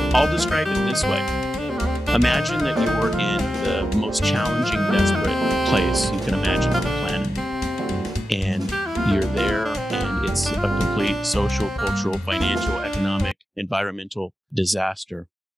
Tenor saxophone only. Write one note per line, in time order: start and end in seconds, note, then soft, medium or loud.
0.00 0.12 D4 medium
0.14 0.41 D#4 medium
0.40 0.49 F4 medium
0.51 0.64 D#4 medium
0.65 0.89 G4 medium
0.92 1.01 D#4 medium
1.03 1.60 C4 medium
1.58 1.71 D4 medium
1.69 1.79 C4 medium
1.77 1.88 A#3 medium
1.86 1.97 C4 medium
2.07 2.14 D4 medium
2.23 2.50 D#4 medium
2.49 2.62 F4 medium
2.61 2.78 D#4 medium
2.77 2.85 C4 medium
2.86 3.08 D#4 medium
3.08 3.15 D#4 medium
3.13 3.41 F4 medium
3.40 3.92 C4 medium
4.22 4.39 D4 medium
4.38 4.65 D#4 medium
4.63 4.77 F4 medium
4.75 4.92 D#4 medium
4.90 5.17 G4 loud
5.15 5.25 D#4 medium
5.27 6.17 C4 loud
6.31 6.49 D4 medium
6.47 6.73 D#4 medium
6.74 6.78 F4 medium
6.85 7.23 D4 medium
7.37 8.12 C4 medium
8.72 8.88 G4 medium
8.86 8.98 E4 medium
8.97 9.13 F4 medium
9.12 9.25 A3 medium
9.24 9.37 D4 medium
9.37 9.52 F4 medium
9.51 9.64 E4 medium
9.65 9.79 D4 medium
9.77 9.92 C4 medium
9.92 10.06 B3 medium
10.04 10.29 A#3 medium
10.46 10.59 D4 medium
10.58 10.98 F4 medium
10.99 11.38 D4 medium
11.36 11.77 C4 medium
11.78 12.02 A#3 medium
12.31 12.44 E4 medium
12.43 12.83 F4 medium
12.83 13.23 D4 medium
13.22 13.31 C4 medium